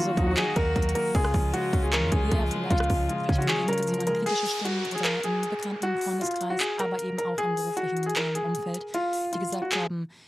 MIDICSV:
0, 0, Header, 1, 7, 480
1, 0, Start_track
1, 0, Tempo, 389610
1, 1413, Time_signature, 4, 2, 24, 8
1, 12172, End_track
2, 0, Start_track
2, 0, Title_t, "Felt piano"
2, 0, Program_c, 0, 0
2, 0, Note_on_c, 0, 65, 87
2, 313, Note_off_c, 0, 65, 0
2, 331, Note_on_c, 0, 66, 84
2, 430, Note_off_c, 0, 66, 0
2, 452, Note_on_c, 0, 68, 87
2, 648, Note_off_c, 0, 68, 0
2, 693, Note_on_c, 0, 70, 90
2, 1144, Note_off_c, 0, 70, 0
2, 1170, Note_on_c, 0, 70, 86
2, 1367, Note_off_c, 0, 70, 0
2, 1413, Note_on_c, 0, 68, 101
2, 1864, Note_off_c, 0, 68, 0
2, 1892, Note_on_c, 0, 66, 94
2, 2231, Note_off_c, 0, 66, 0
2, 2253, Note_on_c, 0, 68, 78
2, 2351, Note_off_c, 0, 68, 0
2, 2379, Note_on_c, 0, 70, 84
2, 2572, Note_off_c, 0, 70, 0
2, 2606, Note_on_c, 0, 68, 83
2, 3286, Note_off_c, 0, 68, 0
2, 3334, Note_on_c, 0, 65, 107
2, 3785, Note_off_c, 0, 65, 0
2, 3808, Note_on_c, 0, 65, 78
2, 4149, Note_off_c, 0, 65, 0
2, 4168, Note_on_c, 0, 66, 84
2, 4268, Note_off_c, 0, 66, 0
2, 4290, Note_on_c, 0, 68, 93
2, 4487, Note_off_c, 0, 68, 0
2, 4540, Note_on_c, 0, 70, 96
2, 4988, Note_off_c, 0, 70, 0
2, 5012, Note_on_c, 0, 70, 84
2, 5208, Note_off_c, 0, 70, 0
2, 5249, Note_on_c, 0, 68, 107
2, 5702, Note_off_c, 0, 68, 0
2, 5727, Note_on_c, 0, 66, 83
2, 6068, Note_off_c, 0, 66, 0
2, 6097, Note_on_c, 0, 68, 75
2, 6193, Note_off_c, 0, 68, 0
2, 6212, Note_on_c, 0, 70, 79
2, 6408, Note_off_c, 0, 70, 0
2, 6457, Note_on_c, 0, 68, 86
2, 7132, Note_off_c, 0, 68, 0
2, 7184, Note_on_c, 0, 66, 98
2, 7630, Note_off_c, 0, 66, 0
2, 7657, Note_on_c, 0, 65, 83
2, 7993, Note_off_c, 0, 65, 0
2, 8009, Note_on_c, 0, 66, 84
2, 8109, Note_off_c, 0, 66, 0
2, 8133, Note_on_c, 0, 68, 81
2, 8328, Note_off_c, 0, 68, 0
2, 8374, Note_on_c, 0, 70, 92
2, 8825, Note_off_c, 0, 70, 0
2, 8847, Note_on_c, 0, 70, 83
2, 9045, Note_off_c, 0, 70, 0
2, 9091, Note_on_c, 0, 68, 100
2, 9543, Note_off_c, 0, 68, 0
2, 9569, Note_on_c, 0, 66, 92
2, 9909, Note_off_c, 0, 66, 0
2, 9934, Note_on_c, 0, 68, 80
2, 10031, Note_off_c, 0, 68, 0
2, 10057, Note_on_c, 0, 70, 83
2, 10251, Note_off_c, 0, 70, 0
2, 10287, Note_on_c, 0, 68, 83
2, 10967, Note_off_c, 0, 68, 0
2, 11019, Note_on_c, 0, 65, 102
2, 11468, Note_off_c, 0, 65, 0
2, 11491, Note_on_c, 0, 65, 76
2, 11830, Note_off_c, 0, 65, 0
2, 11849, Note_on_c, 0, 66, 84
2, 11948, Note_off_c, 0, 66, 0
2, 11970, Note_on_c, 0, 68, 87
2, 12167, Note_off_c, 0, 68, 0
2, 12172, End_track
3, 0, Start_track
3, 0, Title_t, "French horn section"
3, 0, Program_c, 1, 60
3, 0, Note_on_c, 1, 51, 85
3, 0, Note_on_c, 1, 58, 77
3, 0, Note_on_c, 1, 66, 93
3, 1393, Note_off_c, 1, 66, 0
3, 1394, Note_off_c, 1, 51, 0
3, 1394, Note_off_c, 1, 58, 0
3, 1414, Note_on_c, 1, 49, 86
3, 1415, Note_on_c, 1, 56, 78
3, 1415, Note_on_c, 1, 65, 95
3, 5215, Note_off_c, 1, 49, 0
3, 5215, Note_off_c, 1, 56, 0
3, 5216, Note_off_c, 1, 65, 0
3, 12172, End_track
4, 0, Start_track
4, 0, Title_t, "Clean electric guitar"
4, 0, Program_c, 2, 27
4, 0, Note_on_c, 2, 51, 92
4, 0, Note_on_c, 2, 54, 80
4, 0, Note_on_c, 2, 58, 92
4, 212, Note_on_c, 2, 63, 99
4, 453, Note_on_c, 2, 75, 98
4, 677, Note_off_c, 2, 51, 0
4, 692, Note_on_c, 2, 51, 79
4, 917, Note_off_c, 2, 54, 0
4, 932, Note_on_c, 2, 54, 89
4, 1162, Note_off_c, 2, 58, 0
4, 1177, Note_on_c, 2, 58, 91
4, 1408, Note_off_c, 2, 51, 0
4, 1413, Note_off_c, 2, 54, 0
4, 1413, Note_off_c, 2, 63, 0
4, 1413, Note_off_c, 2, 75, 0
4, 1413, Note_on_c, 2, 49, 94
4, 1415, Note_off_c, 2, 58, 0
4, 1654, Note_on_c, 2, 53, 84
4, 1892, Note_on_c, 2, 56, 96
4, 2135, Note_on_c, 2, 61, 93
4, 2372, Note_on_c, 2, 73, 104
4, 2597, Note_off_c, 2, 49, 0
4, 2612, Note_on_c, 2, 49, 84
4, 2839, Note_off_c, 2, 53, 0
4, 2854, Note_on_c, 2, 53, 93
4, 3076, Note_off_c, 2, 56, 0
4, 3090, Note_on_c, 2, 56, 87
4, 3321, Note_off_c, 2, 49, 0
4, 3334, Note_off_c, 2, 61, 0
4, 3336, Note_on_c, 2, 49, 97
4, 3556, Note_off_c, 2, 53, 0
4, 3571, Note_on_c, 2, 53, 82
4, 3572, Note_off_c, 2, 73, 0
4, 3799, Note_off_c, 2, 56, 0
4, 3814, Note_on_c, 2, 56, 94
4, 4054, Note_on_c, 2, 61, 90
4, 4292, Note_on_c, 2, 73, 98
4, 4519, Note_off_c, 2, 49, 0
4, 4534, Note_on_c, 2, 49, 79
4, 4759, Note_off_c, 2, 53, 0
4, 4774, Note_on_c, 2, 53, 94
4, 4998, Note_off_c, 2, 56, 0
4, 5013, Note_on_c, 2, 56, 89
4, 5253, Note_off_c, 2, 56, 0
4, 5253, Note_off_c, 2, 73, 0
4, 5254, Note_off_c, 2, 49, 0
4, 5254, Note_off_c, 2, 53, 0
4, 5254, Note_off_c, 2, 61, 0
4, 12172, End_track
5, 0, Start_track
5, 0, Title_t, "808-style bass"
5, 0, Program_c, 3, 38
5, 213, Note_on_c, 3, 39, 100
5, 443, Note_off_c, 3, 39, 0
5, 694, Note_on_c, 3, 39, 110
5, 924, Note_off_c, 3, 39, 0
5, 934, Note_on_c, 3, 39, 103
5, 1164, Note_off_c, 3, 39, 0
5, 1414, Note_on_c, 3, 37, 117
5, 1644, Note_off_c, 3, 37, 0
5, 1654, Note_on_c, 3, 37, 106
5, 1884, Note_off_c, 3, 37, 0
5, 2133, Note_on_c, 3, 37, 100
5, 2495, Note_on_c, 3, 41, 103
5, 2513, Note_off_c, 3, 37, 0
5, 2608, Note_off_c, 3, 41, 0
5, 2614, Note_on_c, 3, 37, 110
5, 2844, Note_off_c, 3, 37, 0
5, 2854, Note_on_c, 3, 37, 107
5, 3084, Note_off_c, 3, 37, 0
5, 3334, Note_on_c, 3, 37, 114
5, 3564, Note_off_c, 3, 37, 0
5, 3574, Note_on_c, 3, 37, 107
5, 3804, Note_off_c, 3, 37, 0
5, 4052, Note_on_c, 3, 49, 99
5, 4283, Note_off_c, 3, 49, 0
5, 12172, End_track
6, 0, Start_track
6, 0, Title_t, "Downlifter"
6, 0, Program_c, 4, 103
6, 5253, Note_on_c, 4, 60, 85
6, 9093, Note_off_c, 4, 60, 0
6, 12172, End_track
7, 0, Start_track
7, 0, Title_t, "Drums"
7, 213, Note_on_c, 9, 36, 110
7, 216, Note_on_c, 9, 42, 66
7, 336, Note_off_c, 9, 36, 0
7, 339, Note_off_c, 9, 42, 0
7, 453, Note_on_c, 9, 39, 125
7, 457, Note_on_c, 9, 42, 75
7, 577, Note_off_c, 9, 39, 0
7, 580, Note_off_c, 9, 42, 0
7, 690, Note_on_c, 9, 42, 75
7, 694, Note_on_c, 9, 36, 99
7, 813, Note_off_c, 9, 42, 0
7, 817, Note_off_c, 9, 36, 0
7, 934, Note_on_c, 9, 36, 103
7, 934, Note_on_c, 9, 42, 46
7, 1015, Note_off_c, 9, 42, 0
7, 1015, Note_on_c, 9, 42, 63
7, 1057, Note_off_c, 9, 36, 0
7, 1094, Note_off_c, 9, 42, 0
7, 1094, Note_on_c, 9, 42, 79
7, 1173, Note_off_c, 9, 42, 0
7, 1173, Note_on_c, 9, 42, 86
7, 1297, Note_off_c, 9, 42, 0
7, 1414, Note_on_c, 9, 36, 125
7, 1414, Note_on_c, 9, 42, 80
7, 1534, Note_on_c, 9, 37, 109
7, 1537, Note_off_c, 9, 42, 0
7, 1538, Note_off_c, 9, 36, 0
7, 1649, Note_on_c, 9, 46, 76
7, 1654, Note_on_c, 9, 36, 95
7, 1657, Note_off_c, 9, 37, 0
7, 1772, Note_off_c, 9, 46, 0
7, 1777, Note_off_c, 9, 36, 0
7, 1893, Note_on_c, 9, 42, 78
7, 2016, Note_off_c, 9, 42, 0
7, 2133, Note_on_c, 9, 36, 109
7, 2136, Note_on_c, 9, 42, 73
7, 2257, Note_off_c, 9, 36, 0
7, 2259, Note_off_c, 9, 42, 0
7, 2374, Note_on_c, 9, 39, 123
7, 2377, Note_on_c, 9, 42, 72
7, 2497, Note_off_c, 9, 39, 0
7, 2500, Note_off_c, 9, 42, 0
7, 2610, Note_on_c, 9, 42, 79
7, 2614, Note_on_c, 9, 36, 99
7, 2733, Note_off_c, 9, 42, 0
7, 2737, Note_off_c, 9, 36, 0
7, 2852, Note_on_c, 9, 42, 74
7, 2853, Note_on_c, 9, 36, 104
7, 2975, Note_off_c, 9, 42, 0
7, 2977, Note_off_c, 9, 36, 0
7, 3093, Note_on_c, 9, 42, 77
7, 3217, Note_off_c, 9, 42, 0
7, 3333, Note_on_c, 9, 42, 79
7, 3334, Note_on_c, 9, 36, 119
7, 3452, Note_on_c, 9, 37, 109
7, 3456, Note_off_c, 9, 42, 0
7, 3457, Note_off_c, 9, 36, 0
7, 3569, Note_on_c, 9, 46, 74
7, 3573, Note_on_c, 9, 36, 95
7, 3575, Note_off_c, 9, 37, 0
7, 3692, Note_off_c, 9, 46, 0
7, 3696, Note_off_c, 9, 36, 0
7, 3812, Note_on_c, 9, 42, 77
7, 3935, Note_off_c, 9, 42, 0
7, 4052, Note_on_c, 9, 36, 104
7, 4052, Note_on_c, 9, 42, 40
7, 4133, Note_off_c, 9, 42, 0
7, 4133, Note_on_c, 9, 42, 55
7, 4176, Note_off_c, 9, 36, 0
7, 4213, Note_off_c, 9, 42, 0
7, 4213, Note_on_c, 9, 42, 66
7, 4293, Note_on_c, 9, 39, 123
7, 4296, Note_off_c, 9, 42, 0
7, 4296, Note_on_c, 9, 42, 70
7, 4416, Note_off_c, 9, 39, 0
7, 4420, Note_off_c, 9, 42, 0
7, 4533, Note_on_c, 9, 42, 65
7, 4592, Note_off_c, 9, 42, 0
7, 4592, Note_on_c, 9, 42, 66
7, 4653, Note_off_c, 9, 42, 0
7, 4653, Note_on_c, 9, 42, 68
7, 4713, Note_off_c, 9, 42, 0
7, 4713, Note_on_c, 9, 42, 64
7, 4773, Note_off_c, 9, 42, 0
7, 4773, Note_on_c, 9, 42, 49
7, 4853, Note_off_c, 9, 42, 0
7, 4853, Note_on_c, 9, 42, 64
7, 4933, Note_off_c, 9, 42, 0
7, 4933, Note_on_c, 9, 42, 81
7, 5012, Note_off_c, 9, 42, 0
7, 5012, Note_on_c, 9, 42, 85
7, 5135, Note_off_c, 9, 42, 0
7, 5253, Note_on_c, 9, 42, 76
7, 5376, Note_off_c, 9, 42, 0
7, 5490, Note_on_c, 9, 46, 74
7, 5613, Note_off_c, 9, 46, 0
7, 5733, Note_on_c, 9, 42, 69
7, 5856, Note_off_c, 9, 42, 0
7, 5973, Note_on_c, 9, 42, 38
7, 6053, Note_off_c, 9, 42, 0
7, 6053, Note_on_c, 9, 42, 52
7, 6133, Note_off_c, 9, 42, 0
7, 6133, Note_on_c, 9, 42, 63
7, 6213, Note_on_c, 9, 39, 121
7, 6216, Note_off_c, 9, 42, 0
7, 6216, Note_on_c, 9, 42, 76
7, 6336, Note_off_c, 9, 39, 0
7, 6340, Note_off_c, 9, 42, 0
7, 6449, Note_on_c, 9, 42, 76
7, 6572, Note_off_c, 9, 42, 0
7, 6691, Note_on_c, 9, 42, 80
7, 6814, Note_off_c, 9, 42, 0
7, 6931, Note_on_c, 9, 42, 83
7, 7054, Note_off_c, 9, 42, 0
7, 7171, Note_on_c, 9, 42, 77
7, 7294, Note_off_c, 9, 42, 0
7, 7408, Note_on_c, 9, 46, 72
7, 7531, Note_off_c, 9, 46, 0
7, 7652, Note_on_c, 9, 42, 68
7, 7713, Note_off_c, 9, 42, 0
7, 7713, Note_on_c, 9, 42, 60
7, 7773, Note_off_c, 9, 42, 0
7, 7773, Note_on_c, 9, 42, 49
7, 7832, Note_off_c, 9, 42, 0
7, 7832, Note_on_c, 9, 42, 41
7, 7894, Note_off_c, 9, 42, 0
7, 7894, Note_on_c, 9, 42, 68
7, 8017, Note_off_c, 9, 42, 0
7, 8132, Note_on_c, 9, 39, 122
7, 8136, Note_on_c, 9, 42, 75
7, 8255, Note_off_c, 9, 39, 0
7, 8259, Note_off_c, 9, 42, 0
7, 8368, Note_on_c, 9, 42, 77
7, 8492, Note_off_c, 9, 42, 0
7, 8611, Note_on_c, 9, 42, 73
7, 8734, Note_off_c, 9, 42, 0
7, 8852, Note_on_c, 9, 42, 80
7, 8975, Note_off_c, 9, 42, 0
7, 9093, Note_on_c, 9, 42, 76
7, 9216, Note_off_c, 9, 42, 0
7, 9329, Note_on_c, 9, 46, 73
7, 9452, Note_off_c, 9, 46, 0
7, 9572, Note_on_c, 9, 42, 70
7, 9695, Note_off_c, 9, 42, 0
7, 9814, Note_on_c, 9, 42, 40
7, 9892, Note_off_c, 9, 42, 0
7, 9892, Note_on_c, 9, 42, 52
7, 9973, Note_off_c, 9, 42, 0
7, 9973, Note_on_c, 9, 42, 64
7, 10052, Note_on_c, 9, 39, 118
7, 10055, Note_off_c, 9, 42, 0
7, 10055, Note_on_c, 9, 42, 75
7, 10175, Note_off_c, 9, 39, 0
7, 10178, Note_off_c, 9, 42, 0
7, 10289, Note_on_c, 9, 42, 72
7, 10412, Note_off_c, 9, 42, 0
7, 10530, Note_on_c, 9, 42, 79
7, 10654, Note_off_c, 9, 42, 0
7, 10772, Note_on_c, 9, 42, 83
7, 10895, Note_off_c, 9, 42, 0
7, 11012, Note_on_c, 9, 42, 76
7, 11136, Note_off_c, 9, 42, 0
7, 11249, Note_on_c, 9, 46, 70
7, 11372, Note_off_c, 9, 46, 0
7, 11492, Note_on_c, 9, 42, 70
7, 11615, Note_off_c, 9, 42, 0
7, 11734, Note_on_c, 9, 42, 70
7, 11858, Note_off_c, 9, 42, 0
7, 11972, Note_on_c, 9, 39, 118
7, 11975, Note_on_c, 9, 42, 76
7, 12095, Note_off_c, 9, 39, 0
7, 12098, Note_off_c, 9, 42, 0
7, 12172, End_track
0, 0, End_of_file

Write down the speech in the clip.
sowohl familiär, vielleicht, vielleicht kein Gegenwind, sondern kritische Stimmen oder im bekannten Freundeskreis, aber eben auch im beruflichen ähm, Umfeld, die gesagt haben,